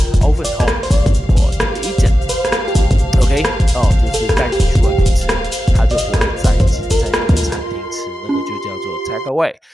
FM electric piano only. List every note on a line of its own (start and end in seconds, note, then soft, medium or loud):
0.00 0.18 A#4 medium
0.44 0.54 D5 medium
0.60 0.65 D5 medium
0.83 0.89 C5 medium
0.91 1.10 D5 medium
2.29 2.49 C5 medium
2.68 2.73 G4 medium
2.76 2.85 G4 medium
4.14 4.24 A4 medium
4.29 4.34 A4 medium
4.52 4.58 G4 medium
4.83 5.03 G4 medium
5.91 6.22 D#5 medium
6.45 6.55 C5 medium
6.61 6.65 C5 medium
6.91 7.57 A#4 medium